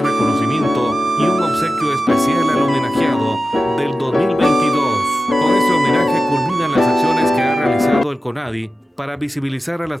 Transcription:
Already playing: A3 D4 E4 F#4 C#5
0.04 D6
0.19 A3 C#4 D4 E4 F#4
0.60 A3 D4 E4 F#4 C#5 C#6
0.92 D6
1.19 A3 D4 E4 F#4 C#5
1.39 E6
1.80 D6
2.07 B3 C#4 E4 G4 C#5 C#6
2.53 B3 C#4 E4 G4 C#5
2.68 B5
2.95 B3 C#4 E4 G4 C#5
3.14 A#5
3.53 A#3 E4 F#4 G4 C#5
4.12 A#3 E4 F#4 G4 C#5
4.40 B3 D4 F#4 A4 C#5 D6
4.73 C#6
5.28 B3 D4 F#4 A4 C#5 B5
5.46 B3 D4 F#4 A4 C#5
5.87 B3 D4 F#4 A4 C5
5.96 C#5
6.08 A5
6.49 C#6
6.75 B3 E4 F#4 G4 D5
6.79 A5
7.21 B3 E4 F#4 G4 D5
7.38 G5
7.62 B3 E4 F#4 G4 D5
7.66 F5
7.80 B3 E4 F#4 G4 D5
7.92 A3 C#4 F4 G4 B4

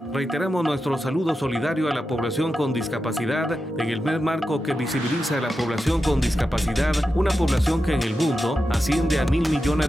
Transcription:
Already playing: C5
0.11 G#3 D#4 A#4
0.30 low woodblock
0.65 low woodblock
0.93 low woodblock
1.29 low woodblock
1.55 low woodblock
1.91 low woodblock
2.18 low woodblock
2.54 low woodblock
2.81 low woodblock
3.17 low woodblock
3.44 low woodblock
3.80 low woodblock
4.07 low woodblock
4.42 noise sweep, low woodblock
4.70 low woodblock
5.50 cross-stick
5.59 cross-stick
5.78 cross-stick
5.86 A#1 A#3 F4 C5 C#5, kick, closed hi-hat, impact
6.03 closed hi-hat, low woodblock
6.22 closed hi-hat
6.39 kick, low woodblock
6.58 closed hi-hat
6.68 low woodblock
6.76 A#1, closed hi-hat
6.93 closed hi-hat
7.03 low woodblock
7.12 C2
7.30 closed hi-hat, low woodblock
7.48 closed hi-hat
7.57 kick
7.66 closed hi-hat, low woodblock
7.84 A#1
7.93 low woodblock
8.01 clap, closed hi-hat
8.20 closed hi-hat
8.30 low woodblock
8.32 low woodblock
8.34 low woodblock
8.36 closed hi-hat, low woodblock
8.38 low woodblock
8.41 low woodblock
8.43 low woodblock
8.46 low woodblock
8.56 C#2, low woodblock
8.73 A#1 A#4, kick, closed hi-hat
8.92 closed hi-hat, low woodblock
9.10 closed hi-hat
9.19 low woodblock
9.28 kick
9.45 clap, closed hi-hat
9.55 low woodblock
9.63 A#1, closed hi-hat
9.82 closed hi-hat, low woodblock

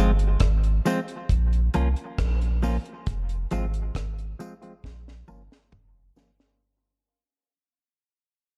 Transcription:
Already playing: G1 G#3 C4
0.00 F4
0.19 closed hi-hat
0.40 G#1, kick, cross-stick, closed hi-hat
0.64 closed hi-hat
0.85 F3 G#3 C4 F4, closed hi-hat, tambourine
1.08 closed hi-hat
1.29 A#1, kick, closed hi-hat
1.53 closed hi-hat
1.74 C2 F3 A#3 C#4 F4, closed hi-hat, tambourine, high woodblock
1.96 closed hi-hat
2.18 A#1, kick, cross-stick, closed hi-hat
2.41 closed hi-hat
2.62 F3 A#3 C#4 F4, open hi-hat, tambourine
2.86 closed hi-hat
3.06 F1, kick, closed hi-hat
3.29 closed hi-hat
3.51 G#1 F3 G#3 C4 F4, closed hi-hat, tambourine
3.74 closed hi-hat
3.95 G#1, kick, cross-stick, closed hi-hat
4.19 closed hi-hat
4.39 F3 G#3 C4 F4, closed hi-hat, tambourine
4.62 F3 G#3 C4 F4, closed hi-hat
4.84 A#1, kick, snare
5.08 snare
5.28 G1 F3 A#3 C#4 F4, tambourine, high woodblock
5.52 snare
5.72 F1, kick, mid tom
6.16 F3 A#3 C#4 F4, snare, tambourine
6.40 snare

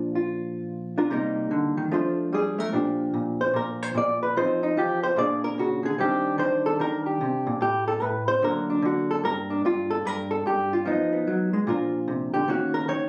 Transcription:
Already playing: A#2 F3 D4 F4
0.15 F4
0.98 D4 F4 A#4
1.10 C3 G3 A#3 D#4 A#4
1.51 D3
1.77 D#3
1.92 F3 A3 D4 F4 C5
2.33 G3 G#4
2.59 A3 A#4
2.72 A#2 F3 D4 G4
3.14 A#2
3.41 C5
3.54 A#2 A#4
3.83 C5
3.95 A#2 D5
4.23 B4
4.37 F3 C4 D#4 C5
4.63 D#4
4.77 F3 G4
5.03 C5
5.16 A#2 A#3 D4 G#4 D5
5.44 A#4
5.58 C#3 F#4
5.83 D3 G#4
5.98 D#3 G3 C4 D4 G4
6.38 D#3 C5
6.66 A4
6.80 D#3 A#4
7.06 G4
7.21 C3
7.47 A#2
7.61 A2 G4
7.88 A4
8.02 A2 B4
8.28 C5
8.42 D3 F#3 A#3 F#4 A#4
8.70 D4
8.82 D3 F#4
9.11 A4
9.24 G2 A#4
9.50 D4
9.65 G2 F4
9.90 A4
10.05 G2 A#4
10.31 A4
10.46 G2 G4
10.73 F4
10.85 F3 B3 D#4
11.13 B3
11.27 F#3
11.53 G#3
11.67 A#2 F3 D4 F4 A#4
12.08 C3
12.34 D3 G4
12.48 D#3 A#3 C#4 F#4
12.74 A#4
12.88 D#3 C#5

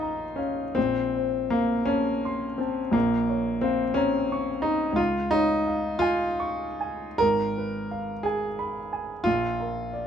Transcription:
Already playing: A#1 F3 D#4 F4 A#4 C#5 F5
0.02 A#5
0.36 C#4 F5
0.75 A#1 C4
1.17 C5
1.50 A#3 F5
1.85 C#4 A5
2.25 C6
2.58 C4 A5
2.91 A#1 A#3
3.29 C#5
3.61 C4 F5
3.94 C#4 A#5
4.32 C#6
4.62 D#4 A#5
4.93 C#2 F4
5.31 D#4 C#5
5.68 F5
5.99 F4 G#5
6.40 C#6
6.81 G#5
7.18 G#1 A#4
7.58 B4
7.91 F5
8.23 G#4 G#5
8.59 B5
8.93 G#5
9.24 A#1 F4
9.60 A#4
9.93 D5

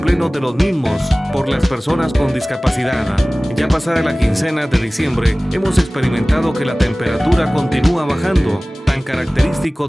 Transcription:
Already playing: D3 E3 A3 C#4
0.08 F#2, kick, closed hi-hat
0.22 closed hi-hat
0.34 closed hi-hat
0.47 closed hi-hat
0.60 B2 D5, kick, snare, clap
0.73 closed hi-hat
0.85 E2 E5, open hi-hat
0.99 F#1, closed hi-hat
1.11 G1 F#5, kick, closed hi-hat
1.25 closed hi-hat
1.30 D5
1.37 closed hi-hat
1.47 B4, closed hi-hat
1.51 A1
1.63 kick, snare, clap
1.76 closed hi-hat
1.89 B1 C#3 F#3 A3 B3, closed hi-hat
2.02 closed hi-hat
2.14 D2 D5, kick, closed hi-hat
2.28 closed hi-hat
2.41 E5, closed hi-hat
2.54 closed hi-hat
2.66 G2 F#5, kick, snare, clap
2.80 closed hi-hat
2.84 E5
2.92 D2, open hi-hat
3.02 E5
3.06 A#1, closed hi-hat
3.18 B1 C#3 D3 E3 A3 B3 E4 A4 D5, kick, closed hi-hat
3.32 closed hi-hat
3.44 closed hi-hat
3.58 D2, closed hi-hat
3.70 kick, snare, clap
3.83 closed hi-hat
3.96 E2 E5, closed hi-hat
4.10 closed hi-hat
4.22 F#2, kick, closed hi-hat
4.36 closed hi-hat
4.48 closed hi-hat
4.61 closed hi-hat
4.74 B2, kick, snare, clap
4.87 closed hi-hat
4.99 E2, open hi-hat
5.13 F#1, closed hi-hat
5.25 G1 F#3 F#4, kick, closed hi-hat
5.39 closed hi-hat
5.51 closed hi-hat
5.65 A1, closed hi-hat
5.77 kick, snare, clap
5.91 closed hi-hat
6.02 B1 C#3 F#3 A3 B3, closed hi-hat
6.17 closed hi-hat
6.29 D2, kick, closed hi-hat
6.42 closed hi-hat
6.54 B4, closed hi-hat
6.68 D5, closed hi-hat
6.80 G2 B4, kick, snare, clap
6.94 closed hi-hat
7.06 D2 D5, open hi-hat
7.20 A#1 F#5, closed hi-hat
7.31 B1 D3 E3 A3 C#4 E4 E5, kick, closed hi-hat
7.46 F#5, closed hi-hat
7.58 closed hi-hat
7.71 D2, closed hi-hat
7.84 kick, snare, clap
7.97 closed hi-hat
8.09 E2, closed hi-hat
8.23 closed hi-hat
8.35 F#2, kick, closed hi-hat
8.49 closed hi-hat
8.61 closed hi-hat
8.75 closed hi-hat
8.87 B2, kick, snare, clap
9.01 closed hi-hat
9.13 E2, open hi-hat
9.27 F#1, closed hi-hat
9.38 G1 C#3 F#3 A3 B3 F#4 D5, kick, closed hi-hat
9.53 closed hi-hat

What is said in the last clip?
pleno de los mismos por las personas con discapacidad. Ya pasada la quincena de diciembre, hemos experimentado que la temperatura continúa bajando, tan característico